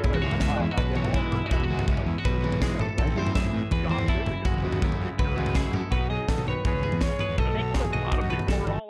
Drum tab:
SD |----o-----------|------------o---|----o-----------|------------o---|
T2 |-o------o-o-----|-o------o-o-----|-o------o-o-----|-o------o-o-----|
FT |o--o-o--o--o--o-|o--o-o--o--o--o-|o--o-o--o--o--o-|o--o-o--o--o--o-|
BD |o---o---o---o---|o---o---o---o---|o---o---o---o---|o---o---o---o---|

SD |----o-------o---|----o-------o---|
T2 |-----o----oo--o-|-----o----oo--o-|
FT |o---ooo-o-oo--o-|o---ooo-oooo--o-|
BD |o---o---o---o---|o---o---o---o---|